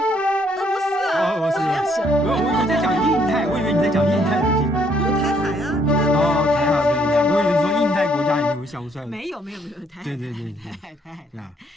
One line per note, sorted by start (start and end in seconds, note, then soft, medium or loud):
0.00 0.14 A4 medium
0.00 0.13 A5 medium
0.12 0.44 G4 medium
0.12 0.45 G5 loud
0.44 0.61 F#4 medium
0.44 0.58 F#5 medium
0.58 1.10 G4 medium
0.58 0.93 G5 medium
0.92 1.08 F#5 medium
1.07 1.39 E4 medium
1.07 1.40 E5 loud
1.40 1.57 E4 medium
1.40 1.56 E5 medium
1.54 1.89 G4 medium
1.54 1.88 G5 medium
1.86 2.05 E4 medium
1.86 2.03 E5 medium
2.02 2.36 D2 medium
2.02 2.30 D4 medium
2.02 2.27 D5 medium
2.22 2.35 A3 soft
2.22 2.36 D4 soft
2.22 2.36 F#4 soft
2.27 2.36 E4 medium
2.27 2.37 E5 medium
2.35 2.63 A3 medium
2.35 2.63 D4 soft
2.35 2.52 F#4 medium
2.35 2.63 F#4 medium
2.35 2.51 F#5 medium
2.49 2.83 A1 medium
2.49 2.67 A4 medium
2.49 2.67 A5 medium
2.67 2.83 A3 soft
2.67 2.84 D4 soft
2.67 2.84 E4 medium
2.67 2.85 F#4 soft
2.67 2.83 E5 medium
2.82 3.11 A3 soft
2.82 3.11 D4 soft
2.82 2.99 F#4 medium
2.82 2.99 F#5 medium
2.86 3.11 F#4 medium
2.98 3.31 A1 medium
2.98 3.16 A4 medium
2.98 3.15 A5 loud
3.13 3.32 F#4 medium
3.13 3.30 F#5 medium
3.18 3.32 A3 soft
3.18 3.32 D4 soft
3.18 3.32 F#4 soft
3.29 3.48 E4 medium
3.29 3.47 E5 medium
3.33 3.59 A3 medium
3.33 3.59 D4 soft
3.33 3.59 F#4 medium
3.45 3.79 A1 medium
3.45 3.92 D4 medium
3.45 3.92 D5 medium
3.65 3.79 A3 soft
3.65 3.79 D4 soft
3.65 3.79 F#4 soft
3.80 3.92 A3 soft
3.80 3.92 D4 soft
3.80 3.93 F#4 medium
3.93 4.26 G2 medium
3.93 4.20 D4 medium
3.93 4.19 D5 medium
4.12 4.26 A3 medium
4.12 4.26 B3 soft
4.12 4.26 G4 medium
4.18 4.27 E4 medium
4.18 4.27 E5 medium
4.25 4.53 A3 medium
4.25 4.53 B3 soft
4.25 4.40 F#4 medium
4.25 4.53 G4 medium
4.25 4.43 F#5 medium
4.41 4.74 D2 medium
4.41 4.58 A4 medium
4.41 4.59 A5 medium
4.60 4.73 A3 soft
4.60 4.73 B3 soft
4.60 4.74 G4 soft
4.73 4.87 A3 soft
4.73 4.87 B3 soft
4.73 4.88 F#4 medium
4.73 4.87 G4 soft
4.73 4.89 F#5 medium
4.87 5.21 D2 medium
4.87 5.50 G4 medium
4.87 5.53 G5 medium
5.07 5.20 A3 soft
5.07 5.21 D4 soft
5.07 5.21 G4 medium
5.22 5.48 A3 soft
5.22 5.48 D4 soft
5.22 5.48 G4 medium
5.37 5.69 A1 medium
5.54 5.68 A3 soft
5.54 5.68 D4 soft
5.54 5.69 G4 soft
5.69 8.88 D2 medium
5.69 5.82 A3 soft
5.69 5.82 D4 soft
5.69 5.82 G4 soft
5.77 8.93 A2 soft
5.82 8.97 D3 soft
5.82 8.52 D4 loud
5.82 8.51 D5 medium
5.87 9.03 A3 soft
5.92 9.07 F#4 soft
5.97 9.12 A4 medium